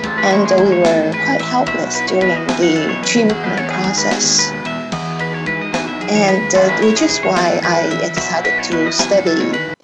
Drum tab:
CC |------|------|------|x-----|
RD |xxxxxx|xxxxxx|xxxxxx|-xxxxx|
SD |---o--|---o--|---o--|---o--|
BD |o-o---|o-o---|o-o---|o-o---|

CC |------|------|
RD |xxxxxx|xxxxxx|
SD |---o--|---o--|
BD |o-o---|o-o---|